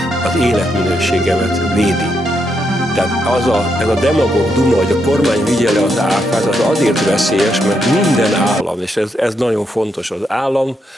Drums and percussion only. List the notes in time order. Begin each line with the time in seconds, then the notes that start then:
5.25 snare, closed hi-hat
5.36 closed hi-hat
5.47 open hi-hat
5.58 closed hi-hat
5.68 snare, closed hi-hat
5.79 closed hi-hat
5.90 open hi-hat
6.00 closed hi-hat
6.11 snare, closed hi-hat
6.22 closed hi-hat
6.32 open hi-hat
6.43 closed hi-hat
6.54 snare, closed hi-hat
6.65 closed hi-hat
6.75 open hi-hat
6.86 closed hi-hat
6.97 snare, closed hi-hat
7.07 closed hi-hat
7.18 open hi-hat
7.29 closed hi-hat
7.40 snare, closed hi-hat
7.50 closed hi-hat
7.61 open hi-hat
7.72 closed hi-hat
7.82 snare, closed hi-hat
7.93 closed hi-hat
8.04 open hi-hat
8.15 closed hi-hat
8.25 snare, closed hi-hat
8.36 closed hi-hat
8.47 open hi-hat
8.57 closed hi-hat